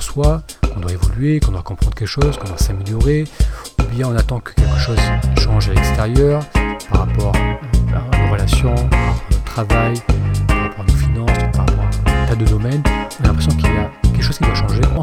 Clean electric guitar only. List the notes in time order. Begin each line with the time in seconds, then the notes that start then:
4.98 G#3 C4 F4 G#4
5.76 G#3 C4 F4 G#4
6.55 G#3 C#4 D#4 G#4
7.34 G#3 C#4 D#4 G#4
8.13 F3 A#3 C#4 G#4
8.92 F3 A#3 C#4 G#4
9.70 D#3 G#3 C4 G4
10.49 D#3 G#3 C4 G4
11.28 G#3 C4 F4 G#4
12.06 G#3 C4 F4 G#4
12.85 G#3 C#4 D#4 G#4
13.64 G#3 C#4 D#4 G#4
14.43 F3 A#3 C#4 G#4